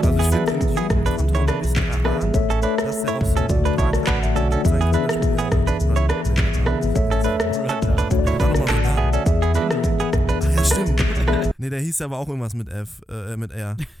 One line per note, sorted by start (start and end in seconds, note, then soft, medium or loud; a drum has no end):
0.02 0.35 E2 loud
0.02 0.24 E3 medium
0.02 0.24 B3 medium
0.02 0.25 G#4 medium
0.02 0.25 E5 medium
0.02 kick loud
0.02 shaker medium
0.19 0.29 B3 medium
0.19 0.28 G#4 medium
0.19 shaker soft
0.31 1.15 E3 medium
0.31 1.15 B3 medium
0.31 0.44 D4 medium
0.31 1.16 G#4 medium
0.31 0.43 B4 medium
0.31 1.16 E5 loud
0.31 shaker medium
0.48 cross-stick loud
0.48 shaker soft
0.61 kick medium
0.61 shaker medium
0.77 0.86 B3 medium
0.77 0.86 G#4 medium
0.77 shaker medium
0.90 1.10 B1 medium
0.90 kick loud
0.90 cross-stick medium
0.90 mid tom medium
0.90 shaker soft
1.06 1.15 D4 medium
1.06 1.15 B4 medium
1.06 shaker medium
1.18 1.50 C#2 loud
1.18 shaker medium
1.35 1.44 E4 medium
1.35 1.44 C#5 medium
1.35 shaker medium
1.48 1.59 D4 medium
1.48 1.59 B4 medium
1.48 cross-stick loud
1.48 shaker medium
1.63 1.84 B1 medium
1.63 shaker medium
1.76 kick loud
1.76 clap loud
1.76 shaker medium
1.92 2.12 B1 medium
1.92 shaker medium
2.04 2.26 E3 medium
2.04 2.26 B3 medium
2.04 2.17 D4 medium
2.04 2.27 G#4 medium
2.04 2.16 B4 medium
2.04 2.27 E5 medium
2.04 cross-stick medium
2.21 2.30 G#1 medium
2.21 shaker medium
2.33 2.66 A1 loud
2.33 2.55 A3 medium
2.33 2.55 A4 medium
2.33 2.56 C#5 medium
2.33 2.56 E5 loud
2.33 kick loud
2.33 shaker medium
2.50 2.60 C#4 medium
2.50 2.59 A4 medium
2.50 shaker soft
2.62 3.45 A3 medium
2.62 2.75 D4 medium
2.62 3.46 A4 medium
2.62 2.74 B4 medium
2.62 3.46 C#5 medium
2.62 3.47 E5 medium
2.62 shaker medium
2.78 cross-stick loud
2.78 shaker soft
2.92 shaker medium
3.08 3.17 E4 medium
3.08 3.17 C#5 medium
3.08 shaker medium
3.21 3.41 C#2 medium
3.21 kick medium
3.21 mid tom loud
3.37 3.46 C#4 medium
3.37 3.45 A4 medium
3.37 shaker medium
3.48 3.70 D2 loud
3.48 4.19 D3 medium
3.48 4.20 A3 medium
3.48 4.20 F#4 medium
3.48 4.20 D5 medium
3.48 kick loud
3.48 shaker medium
3.65 3.75 D4 medium
3.65 3.74 B4 medium
3.65 shaker medium
3.78 3.99 B1 medium
3.78 3.90 E4 medium
3.78 3.89 C#5 medium
3.78 4.05 A5 medium
3.78 kick medium
3.78 shaker soft
3.93 cross-stick medium
3.93 shaker medium
4.07 4.37 A1 loud
4.07 4.19 D4 medium
4.07 4.18 B4 medium
4.07 4.22 F#5 medium
4.07 kick medium
4.07 clap loud
4.07 shaker medium
4.23 4.35 E5 medium
4.23 shaker medium
4.35 4.56 B1 loud
4.35 4.57 D3 medium
4.35 4.57 A3 medium
4.35 4.47 C#4 medium
4.35 4.58 F#4 medium
4.35 4.47 A4 medium
4.35 4.58 D5 medium
4.35 shaker medium
4.52 4.61 C#4 medium
4.52 4.61 A4 medium
4.52 shaker medium
4.63 4.96 E2 loud
4.63 4.86 E3 medium
4.63 4.86 B3 medium
4.63 4.86 G#4 medium
4.63 4.87 E5 loud
4.63 kick loud
4.63 shaker medium
4.81 4.90 B3 medium
4.81 4.90 G#4 medium
4.81 shaker soft
4.92 5.76 E3 medium
4.92 5.77 B3 medium
4.92 5.05 D4 medium
4.92 5.77 G#4 medium
4.92 5.05 B4 medium
4.92 5.77 E5 medium
4.92 shaker medium
5.09 cross-stick loud
5.09 shaker soft
5.22 kick medium
5.22 shaker medium
5.38 5.48 B3 medium
5.38 5.47 G#4 medium
5.38 shaker medium
5.52 5.72 B1 medium
5.52 kick medium
5.52 cross-stick medium
5.52 mid tom loud
5.52 shaker soft
5.67 5.77 D4 medium
5.67 5.76 B4 medium
5.67 shaker medium
5.80 6.12 C#2 loud
5.80 shaker medium
5.96 6.06 E4 medium
5.96 6.05 C#5 medium
5.96 shaker medium
6.09 6.21 D4 medium
6.09 6.20 B4 medium
6.09 cross-stick loud
6.09 shaker soft
6.25 6.45 B1 medium
6.25 shaker medium
6.37 kick loud
6.37 clap loud
6.37 shaker medium
6.54 6.74 B1 medium
6.54 shaker soft
6.65 6.88 E3 medium
6.65 6.88 B3 medium
6.65 6.78 D4 medium
6.65 6.88 G#4 medium
6.65 6.78 B4 medium
6.65 6.89 E5 medium
6.65 cross-stick medium
6.82 6.92 G#1 medium
6.82 shaker medium
6.94 7.27 A1 loud
6.94 7.16 A3 medium
6.94 7.17 A4 medium
6.94 7.17 C#5 medium
6.94 7.18 E5 loud
6.94 kick loud
6.94 shaker medium
7.11 7.21 C#4 medium
7.11 7.20 A4 medium
7.11 shaker soft
7.23 8.07 A3 medium
7.23 7.36 D4 medium
7.23 8.07 A4 medium
7.23 7.35 B4 medium
7.23 8.08 C#5 medium
7.23 8.08 E5 loud
7.23 shaker medium
7.40 cross-stick loud
7.40 shaker soft
7.53 shaker medium
7.69 7.79 C#4 medium
7.69 7.78 A4 medium
7.69 shaker medium
7.82 8.03 C#2 medium
7.82 kick loud
7.82 mid tom loud
7.82 shaker soft
7.98 8.08 D4 medium
7.98 8.07 B4 medium
7.98 shaker medium
8.10 8.31 D2 loud
8.10 8.81 D3 medium
8.10 8.81 A3 medium
8.10 8.82 F#4 medium
8.10 8.19 C#5 medium
8.10 kick loud
8.10 shaker medium
8.19 8.72 D5 loud
8.27 8.36 E4 medium
8.27 8.36 C#5 medium
8.27 shaker soft
8.40 8.60 B1 medium
8.40 8.51 D4 medium
8.40 8.51 B4 medium
8.40 kick loud
8.40 shaker soft
8.54 cross-stick medium
8.54 shaker medium
8.68 8.99 A1 loud
8.68 8.80 D4 medium
8.68 8.80 A4 medium
8.68 8.84 A5 medium
8.68 clap loud
8.68 shaker medium
8.84 8.97 F#5 medium
8.84 shaker medium
8.97 9.18 B1 loud
8.97 9.09 B3 medium
8.97 9.08 G#4 medium
8.97 9.13 E5 medium
9.13 9.23 C#4 medium
9.13 9.22 A4 medium
9.13 9.41 D5 medium
9.13 shaker medium
9.25 9.58 E2 loud
9.25 9.47 E3 medium
9.25 9.48 B3 medium
9.25 9.48 G#4 medium
9.25 9.48 E5 loud
9.25 kick loud
9.25 shaker medium
9.42 9.52 B3 medium
9.42 9.51 G#4 medium
9.42 shaker soft
9.54 10.38 E3 medium
9.54 10.38 B3 medium
9.54 9.67 D4 medium
9.54 10.39 G#4 medium
9.54 9.66 B4 medium
9.54 10.39 E5 medium
9.54 shaker medium
9.71 cross-stick loud
9.71 shaker soft
9.84 kick medium
9.84 shaker medium
10.00 10.09 B3 medium
10.00 10.09 G#4 medium
10.00 shaker medium
10.13 10.33 B1 medium
10.13 kick medium
10.13 cross-stick medium
10.13 mid tom loud
10.13 shaker soft
10.29 10.38 D4 medium
10.29 10.38 B4 medium
10.29 shaker medium
10.41 10.73 C#2 loud
10.41 shaker medium
10.58 10.67 E4 medium
10.58 10.67 C#5 medium
10.58 shaker medium
10.71 10.82 D4 medium
10.71 10.82 B4 medium
10.71 cross-stick loud
10.71 shaker medium
10.86 11.07 B1 medium
10.86 shaker medium
10.99 kick loud
10.99 clap loud
10.99 shaker medium
11.15 11.36 B1 medium
11.15 shaker medium
11.27 11.49 E3 medium
11.27 11.49 B3 medium
11.27 11.40 D4 medium
11.27 11.50 G#4 medium
11.27 11.39 B4 medium
11.27 11.50 E5 medium
11.27 cross-stick loud
11.44 11.52 G#1 medium
11.44 shaker medium